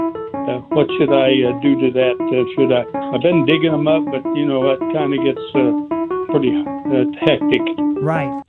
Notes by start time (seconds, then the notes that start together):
0.15 A4
0.34 C#4
0.72 E4
0.89 F#4
1.08 E4
1.27 D4
1.45 C#4
1.65 E4
2.02 F#4
2.20 E4
2.38 F#4
2.57 E4
2.76 A4
2.94 C#4
3.32 E4
3.50 F#4
3.69 E4
3.89 D4
4.07 C#4
4.25 E4
4.62 F#4
4.81 E4
5.00 F#4
5.18 E4
5.37 A4
5.55 D4
5.91 E4
6.11 F#4
6.29 E4
6.47 D4
6.66 C#4
6.85 D4
7.22 E4
7.41 D4
7.59 E4
7.78 D4
7.96 G4
8.15 C#4